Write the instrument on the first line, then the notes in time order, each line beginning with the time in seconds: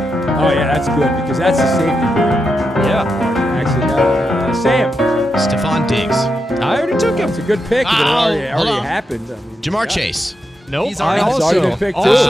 grand piano
Already playing: C4 C5
0.13 F2
0.28 D#2 D#4
0.42 F2 C#4 C#5
0.57 D#2
0.71 C#2 F5
0.87 D#2 A#3
1.01 E2 C4 G5
1.30 F2
1.44 E2 C#4
1.58 G2 C4 E5
1.73 F2
1.88 E2 G5
2.02 G2 A#3
2.16 F2 G#3 F5
2.30 D#2
2.46 C#2 D#5
2.60 C2
2.75 D#2 G3 C5
3.06 G2
3.21 A#3
3.35 F2 C4
3.65 D#2
3.82 D#4
3.97 C#2 C#4 A#4
4.30 F2
4.47 A#3
4.65 C3 C4 C5
4.99 A#2 D#4 C#5
5.16 C#4
5.34 G2 C4 D#5
5.71 A#3
5.90 G#3
6.10 C3 A#3 E5
6.50 A#2 C4
6.71 C#4
6.91 F2 F3 G#3 C4 C5